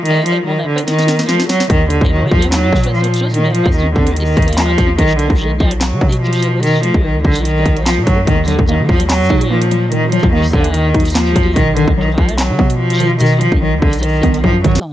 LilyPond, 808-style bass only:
\new Staff \with { instrumentName = "808-style bass" } { \clef bass \time 4/4 \key ees \minor \tempo 4 = 146 r1 | ees,8. ees,8 ees16 ees,8. ges,16 bes,4.~ | bes,8. ees,8. ees,4 ees,4 ees,8 | b,,8. b,,8. b,,8. dis16 b,4.~ |
b,8. b,,8 d,16 b,,4 b,,8. b,16 fis,8 | ees,8. ees,8 ees16 ees,8. ges,16 bes,4.~ | bes,8. ees,8. ees,4 ees,4 ees,8 | b,,8. b,,8. b,,8. dis16 b,4.~ |
b,8. b,,8 d,16 b,,4 b,,8 fis,8 fis,8 | }